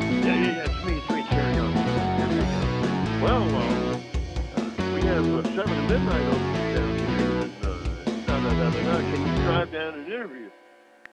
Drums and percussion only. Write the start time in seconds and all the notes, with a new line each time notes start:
0.01 ride
0.12 snare
0.22 snare, ride
0.44 ride
0.65 kick, ride
0.88 kick, ride
1.10 snare, ride
1.32 kick, ride
1.53 kick, snare
1.75 snare
1.87 snare
1.96 snare
2.18 snare
2.30 snare
2.40 kick, crash
2.62 kick, ride
2.83 snare, ride
3.06 ride
3.28 kick, ride
3.49 ride
3.60 snare
3.70 snare, ride
3.93 ride
4.14 kick, ride
4.36 kick, ride
4.57 snare, ride
4.80 snare, ride
5.01 kick, ride
5.24 ride
5.45 snare, ride
5.67 ride
5.89 kick, ride
6.11 kick, ride
6.32 snare, ride
6.54 snare, ride
6.76 kick, ride
6.98 ride
7.19 snare, ride
7.41 ride
7.63 kick, ride
7.85 kick, ride
8.07 snare, ride
8.28 kick, ride
8.50 kick, ride
8.72 ride
8.83 snare
8.93 snare, ride
9.16 ride
9.37 kick, crash